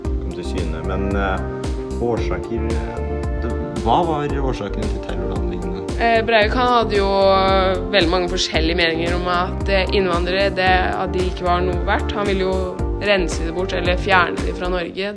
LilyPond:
<<
  \new Staff \with { instrumentName = "Synth keys" } { \time 4/4 \key d \phrygian \tempo 4 = 113 <c' ees' g'>8 r16 <c' ees' g'>8. r16 <c' ees' g'>8 r16 <c' ees' g'>8 r16 <c' ees' g'>8 r16 | <d' f' a'>8 r16 <d' f' a'>8. r16 <d' f' a'>8 r16 <d' f' a'>8 r16 <d' f' a'>8 r16 | <d' g' bes'>8 r16 <d' g' bes'>8. r16 <d' g' bes'>8 r16 <d' g' bes'>8 r16 <d' g' bes'>8 r16 | <c' f' a'>8 r16 <c' f' a'>8. r16 <c' f' a'>8 r16 <c' f' a'>8 r16 <c' f' a'>8 r16 |
<c' ees' g'>8 r16 <c' ees' g'>8. r16 <c' ees' g'>8 r16 <c' ees' g'>8 r16 <c' ees' g'>8 r16 | <d' f' a'>8 r16 <d' f' g'>8. r16 <d' f' a'>8 r16 <d' f' a'>8 r16 <d' f' a'>8 r16 | <d' g' bes'>8 r16 <d' g' bes'>8. r16 <d' g' bes'>8 r16 <d' g' bes'>8 r16 <d' g' bes'>8 r16 | }
  \new Staff \with { instrumentName = "Synth pluck" } { \time 4/4 \key d \phrygian ees'8 f'8 ees'8 g'8 ees'8 f'8 ees'8 ees'8 | f'8 g'8 f'8 a'8 f'8 g'8 f'8 f'8 | f'8 g'8 f'8 g'8 f'8 g'8 f'8 f'8 | f'8 g'8 f'8 a'8 f'8 g'8 f'8 f'8 |
ees'8 f'8 ees'8 g'8 ees'8 f'8 ees'8 ees'8 | f'8 g'8 f'8 a'8 f'8 g'8 f'8 f'8 | f'8 g'8 f'8 g'8 f'8 g'8 f'8 f'8 | }
  \new Staff \with { instrumentName = "Analog synth pad" } { \time 4/4 \key d \phrygian <c g bes ees'>1 | <d d' f' a'>1 | <bes g'>1 | <a c' f'>1 |
<c g bes ees'>1 | <d d' f' a'>1 | <bes g'>1 | }
  \new Staff \with { instrumentName = "Analog synth bass" } { \clef bass \time 4/4 \key d \phrygian c,16 c,16 r16 c,16 c,16 r16 c,16 c,16 r16 c,16 c,16 r16 c,16 r16 c,16 r16 | d,16 d,16 r16 d,16 d,16 r16 d,16 d,16 r16 d,16 d,16 r16 d,16 r16 d,16 r16 | g,,16 g,,16 r16 g,,16 g,,16 r16 g,,16 g,,16 r16 g,,16 g,,16 r16 g,,16 r16 g,,16 r16 | f,,16 f,,16 r16 f,,16 f,,16 r16 f,,16 f,,16 r16 f,,16 f,,16 r16 f,,16 r16 f,,16 r16 |
c,16 c,16 r16 c,16 c,16 r16 c,16 c,16 r16 c,16 c,16 r16 c,16 r16 c,16 r16 | d,16 d,16 r16 d,16 d,16 r16 d,16 d,16 r16 d,16 d,16 r16 d,16 r16 d,16 r16 | g,,16 g,,16 r16 g,,16 g,,16 r16 g,,16 g,,16 r16 g,,16 g,,16 r16 g,,16 r16 g,,16 r16 | }
  \new DrumStaff \with { instrumentName = "Drums" } \drummode { \time 4/4 <hh bd>8 hh8 <hh bd sn>8 hh8 <hh bd>8 hh8 <hh bd sn>8 hho8 | <hh bd>8 hh8 <hh bd sn>8 hh8 <hh bd>8 hh8 <hh bd sn>8 hho8 | <hh bd>8 hh8 <hh bd sn>8 hh8 <hh bd>8 hh8 <hh bd sn>8 hh8 | <hh bd>8 hh8 <hc hh bd sn>8 hh8 <hh bd>8 hh8 <hc hh bd sn>8 hho8 |
<hh bd>8 hh8 <hc hh bd sn>8 hh8 <hh bd>8 hh8 <hc hh bd sn>8 hho8 | <hh bd>8 hh8 <hc hh bd sn>8 hh8 <hh bd>8 hh8 <hc hh bd sn>8 hho8 | <hh bd>8 hh8 <hc hh bd sn>8 hh8 <hh bd>8 hh8 <hc hh bd sn>8 hh8 | }
>>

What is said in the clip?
kom til syne. Men eh, årsaker eh, Hva var årsakene til terrorhandlingene? Eh, Breivik han hadde jo veldig mange forskjellige meninger om at eh, innvandrere det, at de ikke var noe verdt. Han ville jo rense det bort, eller fjerne de fra Norge.